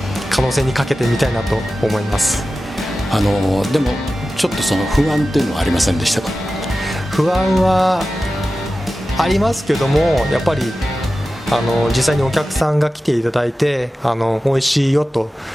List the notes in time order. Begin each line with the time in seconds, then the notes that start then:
Already playing: G1 G2 D3 G3 A#3 D4 G4
0.15 G3 A#3 D4 G4 D5, snare, ride
0.37 C2 C3 G3 A#3 C4 D4 G4, kick, ride
0.59 G1 G2 D3 G3 A#3 D4 G4 F5, kick, ride
0.80 G3 A#3 D4 G4 F5, ride
1.03 A1 A2 A3 A#5, snare, ride
1.23 G1 G2 G3 A#3 D4 G4, kick, ride
1.46 G1 G2 D3 G3 A#3 D4 G4, kick, ride
1.58 snare
1.69 G1 G2 G5, ride
1.89 G3 A#3 D4 G4, snare, ride
2.12 C2 C3 G3 A#3 C4 D4 G4, kick, ride
2.33 G1 G2 D3 G3 A#3 D4 G4, kick, ride
2.55 G3 A#3 D4 G4, ride
2.77 A1 A2 A3, snare, ride
2.89 snare
2.97 G1 G2 G3 A#3 D4 G4, kick, ride
3.19 G1 G2 D3 G3 A#3 D4 G4, kick, ride
3.42 G1 G2, ride
3.63 G3 A#3 D4 G4 D5, snare, ride
3.85 C2 C3 G3 A#3 C4 D4 G4, kick, ride
4.06 G1 G2 D3 G3 A#3 D4 G4 F5, kick, ride
4.28 G3 D4 G4, ride
4.33 F5
4.52 A1 A2 A3 A#5, snare, ride
4.71 G3 D4 G4, ride
4.93 G1 G2 D3 G3 A#3 D4 G4, kick, ride
5.17 G1 G2 G5, ride
5.37 G3 A#3 D4 G4, snare, ride
5.60 C2 C3 G3 A#3 C4 D4 G4, kick, ride
5.81 G1 G2 D3 G3 A#3 D4 G4, kick, ride
6.03 G3 D4 G4, ride
6.26 A1 A2 A3, snare, ride
6.47 G3 A#3 D4 G4 C6, ride
6.70 G1 G2 G3 A#5, kick, ride
6.92 G1 G2 G5, ride
7.13 snare, ride
7.35 C2 C3 C4 F5, kick, ride
7.57 G1 G2 D5, kick, ride
7.79 C5, ride
8.00 A1 A2 A3 A#4, snare, ride
8.12 snare
8.22 G1 G2 G3, kick, ride
8.43 G1 G2 G3, kick, ride
8.55 snare
8.66 G1 G2, ride
8.87 snare, ride
9.09 C2 C3 C4, kick, ride
9.31 G1 G2, kick, ride
9.53 ride
9.74 A1 A2 A3, snare, ride
9.94 G1 G2 G3 C6, kick, ride
10.16 G1 G2 G3 A#5, kick, ride
10.38 G1 G2 G5, ride
10.61 snare, ride
10.81 C2 C3 C4 F5, kick, ride
11.03 G1 G2 D5, kick, ride
11.26 C5, ride
11.46 A1 A2 A3 G4, snare, ride
11.69 ride
11.90 G1 G2 G3, kick, ride
12.11 G1 G2, ride
12.33 snare, ride
12.55 C2 C3 C4, kick, ride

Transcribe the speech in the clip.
可能性にかけてみたいなと思います。あのでもちょっとその不安っていうのはありませんでしたか？不安はありますけどもやっぱりあの実際にお客さんが来ていただいてあの美味しいよと